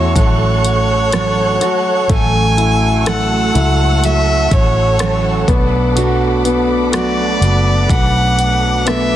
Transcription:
Already playing: E2 F#3 A3 C#4 E4 F#4 A4 C#5 F#5 C#6 E6
0.15 A1 F#3 A3 C#4 F#4 C#5 F#6, kick, closed hi-hat
0.65 closed hi-hat
1.12 A2 E3 F#3 A3 C#4 F#4, cross-stick, closed hi-hat
1.60 F#3 A3 C#4 F#4, cross-stick, closed hi-hat
2.09 A1 A2 E3 F#3 A3 C#4 F#4 G#5 E6, kick, closed hi-hat
2.57 E4, closed hi-hat
3.05 A2 E3 F#3 A3 C#4 F#4 A4 F#5, cross-stick, closed hi-hat
3.54 C#2 F#3 A3 C#4 E4 F#4, closed hi-hat
4.03 F#3 A3 C#4 F#4 E5, closed hi-hat
4.51 A1 C#5, kick, closed hi-hat
4.99 A2 E3 F#3 A3 C#4 F#4, cross-stick, closed hi-hat
5.47 B1 A3 B3 F#4 B5 D6, kick, cross-stick, closed hi-hat
5.96 B2 F#3 A3 D4 F#4, closed hi-hat
6.45 B3, closed hi-hat
6.92 B2 F#3 A3 D4 F#4 D5, cross-stick, closed hi-hat
7.41 F#1 A3 D4 F#4, closed hi-hat
7.89 B1 F#3 A3 D4 F#4 F#5, kick, closed hi-hat
8.39 closed hi-hat
8.86 B2 F#3 A3 B3 D4 F#4 E5, cross-stick, closed hi-hat

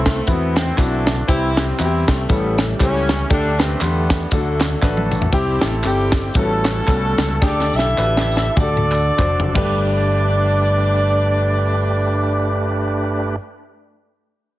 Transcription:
Already playing: C2 A3 C4 E4 A4
0.04 A3, kick, snare, ride, tambourine
0.26 E2 E3 B3 C4 E4 F#4, kick, ride, tambourine
0.55 C4, snare, ride, tambourine
0.77 B1 D3 A3 C4 D4 E4 F#4, kick, clap, ride, tambourine
1.07 snare, ride, tambourine
1.28 C2 C3 E3 G3 C4 E4 G4, kick, ride, tambourine
1.56 C4 E4 G4, snare, ride, tambourine
1.78 E2 E3 C4 E4 F#4, clap, ride, tambourine
1.85 G4
2.07 C2 A3, kick, snare, ride, tambourine
2.29 A1 A2 E3 G3 A3 B3 C#4 E4 G4 A4, kick, ride, tambourine
2.36 C#4
2.58 snare, ride, tambourine
2.79 C#2 C#3 E3 G3 A3 C#4 E4 G4, kick, clap, ride, tambourine
3.09 snare, ride, tambourine
3.30 D2 D3 G3 A3 D4 F#4 G4 A4, kick, ride, tambourine
3.37 G4
3.59 C3 C4 D4 G4 B4, snare, ride, tambourine
3.80 E2 D3 G3 B3 D4 G4 C6, clap, ride, tambourine
4.10 kick, snare, ride, tambourine
4.31 D2 D3 F#3 A3 D4 F4 F#4 A4, kick, ride, tambourine
4.38 F#4
4.60 snare, clap, ride, tambourine
4.82 A1 A3 D4 F#4 A4 B4, kick, snare, clap, tambourine
4.97 high tom
5.11 mid tom, tambourine
5.22 floor tom
5.32 C2 C3 G3 C4 E4 G4, kick, ride, tambourine
5.61 A1 A3 A4, snare, ride, tambourine
5.83 G1 G3 C4 E4 G4 A4, clap, ride, tambourine
6.12 kick, snare, ride, tambourine
6.34 A1 A2 G3 A3 B3 C#4 E4 F#4 G#4 A4, kick, ride, tambourine
6.42 A4
6.64 snare, clap, ride, tambourine
6.88 C2 G3 B3 C#4 F#4 A4, kick, clap, ride, tambourine
7.18 C#2, snare, ride, tambourine
7.42 D2 D3 D4 G4 G#4 A4 D5, kick, snare, tambourine
7.49 A4
7.60 snare
7.73 B1 E4 G4 A4 E5, tambourine
7.79 snare
7.97 A1 D4 F#4 B4, clap, tambourine
8.04 G4
8.17 snare
8.31 tambourine
8.37 snare
8.56 D2 D3 D4 F#4 G4 A4 D5, kick, mid tom, tambourine
8.63 A4
8.77 mid tom
8.92 clap, tambourine
9.18 F1 D4 F#4 C5, kick, clap, floor tom, tambourine
9.40 floor tom
9.53 G1 G2 A3 D4 G4 B4 D5, kick, clap, crash

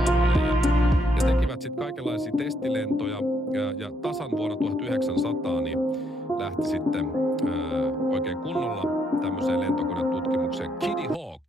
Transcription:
Already playing: A#1 C3 F3 A#3 F4
0.07 F4, closed hi-hat
0.35 D#4, kick
0.63 D4, closed hi-hat
0.92 kick
1.20 C4, closed hi-hat
1.49 C3 F3 G#3 F4
1.77 F4
2.05 D#4
2.33 D4
2.62 C4
2.90 D4
3.19 C4
3.47 C4
3.76 D#3 G3 A#3 G4
4.04 F4
4.32 D#4
4.60 D4
4.88 C4
5.17 D4
5.44 C4
5.73 C4
6.02 C4 G#4
6.29 F4
6.58 D#4
6.86 D4
7.14 C4
7.43 D4
7.71 C4
8.00 C4
8.26 F3 A#3 A#4
8.55 F4
8.83 D#4
9.12 D4
9.40 C4
9.69 D4
9.97 C4
10.26 C4
10.53 G#3 C4 G#4
10.82 F4
11.10 D#4

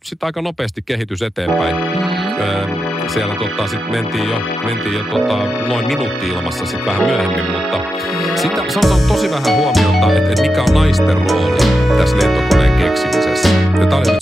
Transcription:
1.47 E3 B3 D4 F#4 G#4 D5 F#5
5.14 B2 B3 C#4 D#4 F#4 A4 C#5 D#5
6.98 F#3 C#4 E4 G#4 A#4 E5
8.82 B1 C#3 A3 D#4 F#4 A4 C#5, kick, closed hi-hat, crash
9.13 D#4 A4 C#5
9.44 D#4 A4 C#5 F#5, snare, closed hi-hat
9.74 F#2 D#4 A4 D#5 A5, snare, closed hi-hat
9.94 F#5
10.05 D#4 A4 C#5
10.09 D5
10.36 D#4 A4 C#5 D#5, closed hi-hat
10.66 F#2 D#4 A4 C#5, kick, closed hi-hat
10.98 D#4 A4 C#5
11.28 D#4 A4 B4, closed hi-hat
11.58 B1 D#4 A4 C#5, snare, closed hi-hat
11.89 D#4 A4 C#5
12.20 D#4 F#4 A4 C#5, closed hi-hat
12.50 B1 F#3 A3 C#4 D#4 F#4 A4 C#5, kick, closed hi-hat
12.80 D#4 F#4 A4 D#5
13.13 D#4 A4 D#5, closed hi-hat
13.43 F#2 D#4 A4 C#5, snare, closed hi-hat
13.73 D#4 A4 D#5
14.04 D#4 A4 C#5, snare, closed hi-hat
14.08 D#5

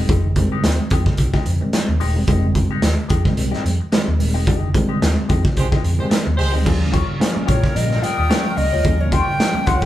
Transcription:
Already playing: D#3 G3 G#3 C4
0.09 F1 G#3 D#4 G4, kick, closed hi-hat
0.36 D#3 G3 G#3 C4, muted clean electric guitar stroke, kick, closed hi-hat
0.52 G#3 D#4 G4
0.64 D#2, muted clean electric guitar stroke, snare, closed hi-hat
0.90 F2 G#3 D#4 G4, kick, closed hi-hat
1.06 muted clean electric guitar stroke, kick, snare
1.17 C2, muted clean electric guitar stroke, kick, closed hi-hat
1.33 G#3 D#4 G4, kick, snare
1.46 F2, muted clean electric guitar stroke, closed hi-hat
1.61 D#3 G3 G#3 C4, muted clean electric guitar stroke
1.73 muted clean electric guitar stroke, snare, closed hi-hat
1.89 D#2, muted clean electric guitar stroke
2.00 D#1 G#3 D#4 G4, open hi-hat
2.15 E1 D#3 G3 G#3 C4, muted clean electric guitar stroke
2.27 F1 D#3 G3 G#3 C4 D#4 G4, kick, closed hi-hat
2.55 muted clean electric guitar stroke, kick, closed hi-hat
2.71 G#3 D#4 G4
2.82 D#2, muted clean electric guitar stroke, snare, closed hi-hat
3.09 F2 G#3 D#4 G4, kick, closed hi-hat
3.25 D#3 G3 G#3 C4, muted clean electric guitar stroke, kick, snare
3.36 C2 D#3 G3 G#3 C4, muted clean electric guitar stroke, closed hi-hat
3.51 G#3 D#4 G4, snare
3.65 F2, muted clean electric guitar stroke, closed hi-hat
3.80 muted clean electric guitar stroke
3.92 D#3 G3 G#3 C4, muted clean electric guitar stroke, snare, closed hi-hat
4.07 D#2, muted clean electric guitar stroke
4.19 D#1 D#3 G3 G#3 C4, open hi-hat
4.34 E1 G#3 D#4 G4
4.47 F1 G#3 D#4 G4, kick, closed hi-hat
4.74 D#3 G3 G#3 C4, muted clean electric guitar stroke, kick, closed hi-hat
4.89 G#3 D#4 G4
5.01 D#2, muted clean electric guitar stroke, snare, closed hi-hat
5.29 F2 G#3 D#4 G4, kick, closed hi-hat
5.44 muted clean electric guitar stroke, kick, snare
5.56 C2 G#3 G4 C5, muted clean electric guitar stroke, kick, closed hi-hat
5.72 G#3 D#4 G4, kick, snare
5.84 F2, muted clean electric guitar stroke, closed hi-hat
5.99 D#3 G3 G#3 C4 G4 C5, muted clean electric guitar stroke
6.10 muted clean electric guitar stroke, snare, closed hi-hat
6.26 D#2, muted clean electric guitar stroke
6.37 C#2 G#3 G4 C5, open hi-hat
6.52 D2 D#3 G3 G#3 C4 D#4 G4
6.65 D#2 F3 G3 A#3 C#4 F4 A#4, kick, crash
6.92 F4 G4 C#5, kick, closed hi-hat
7.20 F3 G3 A#3 C#4, snare, closed hi-hat
7.35 muted clean electric guitar stroke, muted fingered electric bass stroke
7.46 A#1 F4 G4 C#5, kick, closed hi-hat
7.63 muted clean electric guitar stroke, kick, snare
7.74 A#1 F3 G3 A#3 C#4 D#5, muted clean electric guitar stroke, closed hi-hat
7.90 muted clean electric guitar stroke, snare
8.02 F4 G4 D#5 G5, closed hi-hat
8.17 D#2 F4 G4 D#5
8.29 F3 G3 A#3 C#4 F4 G4 C#5, snare, closed hi-hat
8.57 C#2 D#5, muted clean electric guitar stroke, open hi-hat
8.73 D2 F4 G4 C#5
8.84 D#2 F3 G3 A#3 C#4, kick, closed hi-hat
9.01 C#5
9.12 F4 G4 C#5 G5, kick, closed hi-hat
9.39 F3 G3 A#3 C#4, snare, closed hi-hat
9.54 muted fingered electric bass stroke, muted clean electric guitar stroke
9.66 C#2 F4 G4 C#5 F#5, kick, closed hi-hat
9.82 G5

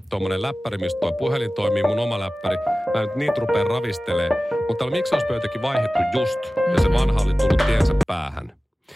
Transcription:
0.20 A#4
0.81 C5
1.02 D5
1.23 A#4
1.64 C5
1.84 D5
2.46 D#5
2.66 F5
2.87 C5
3.28 D5
3.49 A#4
4.10 C5
4.31 D5
4.51 A#4
4.92 C5
5.13 D5
5.75 D#5
5.95 F5
6.16 C5
6.57 C5
6.78 G1 A#4, kick, closed hi-hat
6.98 closed hi-hat
7.19 closed hi-hat
7.39 C5, closed hi-hat
7.50 G1, kick
7.60 D5, clap, closed hi-hat
7.80 G1 A#4, kick, closed hi-hat

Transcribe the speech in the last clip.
tommonen läppäri, mistä toi puhelin toimii, mun oma läppäri. Mä nyt niitä rupean ravistelee. Mutta täällä miksauspöytäkin vaihettu just, mm-hmm. ja se vanha oli tullut tiensä päähän.